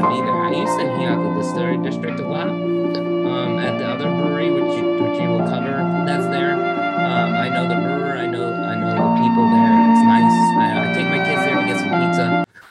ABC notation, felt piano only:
X:1
M:3/4
L:1/16
Q:1/4=102
K:Bb
V:1 name="Felt piano"
c'4 b4 z4 | z12 | z12 | z12 |
z12 | z12 | z12 |]
V:2 name="Felt piano" clef=bass
B,,, C F, D2 C F, D F,, C F, D | (3B,,,2 F,,2 F,2 (3D2 F2 D2 (3F2 D2 F,2 | (3B,,,2 F,,2 F,2 (3D2 F2 D2 (3F2 D2 F,2 | (3B,,,2 F,,2 F,2 (3D2 G2 F2 (3G2 D2 F,2 |
(3B,,,2 F,,2 F,2 (3D2 G2 F2 (3G2 D2 F,2 | (3B,,,2 F,,2 G,,2 (3F,,2 D2 F,,2 (3F,2 F,,2 D2 | (3B,,,2 F,,2 G,,2 (3F,,2 D2 F,,2 (3F,2 F,,2 D2 |]